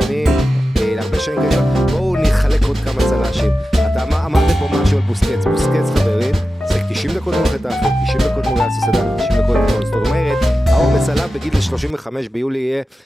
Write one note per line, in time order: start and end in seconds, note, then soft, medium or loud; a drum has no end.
0.01 0.37 A2 medium
0.01 snare soft
0.01 hi-hat pedal medium
0.25 0.37 D3 medium
0.25 0.38 G3 medium
0.25 0.38 C4 medium
0.25 0.38 E4 medium
0.25 kick medium
0.25 crash medium
0.38 0.74 C3 medium
0.38 brush sweep soft
0.38 kick soft
0.38 snare soft
0.75 1.12 G2 medium
0.75 kick soft
0.75 snare medium
0.75 hi-hat pedal medium
0.81 1.13 A#4 medium
1.01 snare soft
1.13 1.49 E2 medium
1.13 brush sweep medium
1.13 kick soft
1.13 snare soft
1.17 1.50 C5 medium
1.37 1.72 D3 medium
1.37 1.72 G3 medium
1.37 1.72 C4 medium
1.37 1.72 E4 medium
1.50 1.86 C2 medium
1.50 2.09 D5 medium
1.50 kick soft
1.50 snare medium
1.50 hi-hat pedal medium
1.75 1.86 G3 medium
1.75 1.86 C4 medium
1.75 1.86 F4 soft
1.75 1.86 G4 medium
1.75 snare soft
1.87 2.23 F1 medium
1.87 brush sweep soft
1.87 kick soft
1.87 snare soft
2.15 2.48 D#5 medium
2.24 2.60 G1 medium
2.24 kick soft
2.24 snare medium
2.24 hi-hat pedal medium
2.50 snare soft
2.61 2.97 A1 medium
2.61 brush sweep soft
2.61 kick soft
2.61 snare soft
2.74 snare soft
2.86 snare soft
2.98 3.35 A#1 medium
2.98 3.21 G3 medium
2.98 3.21 C4 soft
2.98 3.21 F4 soft
2.98 3.21 A4 medium
2.98 3.35 C5 medium
2.98 kick soft
2.98 snare medium
2.98 hi-hat pedal medium
3.24 snare soft
3.35 3.58 C2 medium
3.35 3.72 D5 medium
3.35 brush sweep soft
3.35 kick soft
3.35 snare soft
3.60 muted upright bass stroke soft
3.73 4.09 D2 medium
3.73 kick soft
3.73 snare medium
3.73 hi-hat pedal medium
3.77 4.33 E5 medium
3.98 snare soft
4.10 4.23 E2 medium
4.10 brush sweep soft
4.10 kick soft
4.10 snare soft
4.21 4.34 C2 medium
4.34 4.46 A#1 medium
4.34 4.46 E3 medium
4.34 4.46 A3 medium
4.34 4.46 D4 medium
4.34 4.46 G4 medium
4.34 4.70 G5 medium
4.34 kick medium
4.34 ride medium
4.47 4.83 F2 medium
4.47 hi-hat pedal medium
4.71 4.83 D3 medium
4.71 4.83 G3 medium
4.71 4.83 C4 medium
4.71 4.83 G4 medium
4.71 snare soft
4.84 5.20 G2 medium
4.84 brush sweep soft
4.84 kick soft
4.84 snare soft
5.22 5.34 A#2 medium
5.22 5.58 A#4 medium
5.22 kick soft
5.22 snare medium
5.22 hi-hat pedal medium
5.34 5.45 G2 medium
5.46 5.58 F2 medium
5.46 5.93 E3 medium
5.46 5.93 A3 medium
5.46 5.93 D4 medium
5.46 5.93 G4 medium
5.59 5.95 C3 medium
5.59 5.95 C5 medium
5.59 brush sweep soft
5.59 kick soft
5.59 snare soft
5.96 6.32 G2 medium
5.96 kick soft
5.96 snare medium
5.96 hi-hat pedal medium
6.00 6.56 D5 medium
6.21 snare soft
6.33 6.69 F2 medium
6.33 brush sweep soft
6.33 kick soft
6.33 snare soft
6.61 6.94 D#5 medium
6.70 7.06 G2 medium
6.70 kick soft
6.70 snare medium
6.70 hi-hat pedal soft
6.95 snare soft
7.08 7.44 D#2 medium
7.08 brush sweep medium
7.08 kick soft
7.08 snare soft
7.32 7.43 A#3 medium
7.32 7.43 D#4 medium
7.32 7.43 A4 medium
7.32 7.44 C5 medium
7.32 snare medium
7.44 7.80 D2 medium
7.44 kick soft
7.44 snare medium
7.44 hi-hat pedal medium
7.70 7.83 F#5 medium
7.70 snare soft
7.82 8.18 C2 medium
7.82 8.07 G5 medium
7.82 brush sweep soft
7.82 kick soft
7.82 snare soft
8.08 8.20 C5 medium
8.18 8.55 A#1 medium
8.18 8.44 D#5 medium
8.18 kick soft
8.18 snare medium
8.18 hi-hat pedal soft
8.43 8.57 G5 medium
8.43 snare soft
8.56 8.92 A1 medium
8.56 brush sweep soft
8.56 kick soft
8.56 snare soft
8.60 8.82 A5 loud
8.82 8.94 G5 medium
8.93 9.16 G1 medium
8.93 9.15 F3 medium
8.93 9.15 A#3 soft
8.93 9.15 D#4 soft
8.93 9.15 G4 medium
8.93 kick soft
8.93 snare medium
8.93 hi-hat pedal medium
8.97 9.19 F5 medium
9.17 9.31 E5 medium
9.17 muted upright bass stroke soft
9.17 snare soft
9.30 9.66 F#1 medium
9.30 brush sweep soft
9.30 kick soft
9.30 snare soft
9.34 9.56 D#5 medium
9.54 9.66 A3 medium
9.54 9.66 C4 medium
9.54 9.66 D#4 medium
9.54 9.66 G#4 medium
9.54 9.67 D5 medium
9.67 10.03 A1 medium
9.67 9.93 C5 medium
9.67 kick soft
9.67 snare medium
9.67 hi-hat pedal soft
9.93 10.04 B4 medium
10.04 10.40 C2 medium
10.04 10.29 A4 medium
10.04 brush sweep soft
10.04 kick soft
10.04 snare soft
10.30 10.42 C5 medium
10.41 10.77 B1 medium
10.41 10.66 D#5 medium
10.41 kick soft
10.41 snare medium
10.41 hi-hat pedal medium
10.66 11.01 E5 medium
10.66 kick medium
10.66 ride medium
10.78 11.14 C2 medium
10.78 11.01 D3 medium
10.78 11.01 G3 medium
10.78 11.01 C4 medium
10.78 11.01 E4 medium
10.78 brush sweep soft
11.16 11.52 D2 medium
11.16 kick soft
11.16 snare medium
11.16 hi-hat pedal medium
11.41 snare soft
11.53 11.65 G2 medium
11.53 brush sweep soft
11.53 kick soft
11.53 snare soft
11.65 11.77 E2 medium
11.77 11.89 C2 medium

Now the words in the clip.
שנים, נכון. אה, להרבה שנים קדימה. בואו נחלק עוד כמה צל"שים. אתה אמר- אמרתם פה משהו על בוסקץ, בוסקץ חברים, שיחק 90 דקות מול חטאפה, 90 דקות מול ריאל סוסיידד ו-90 דקות אתמול, זאת אומרת, העומס עליו בגיל 35 ביולי יהיה,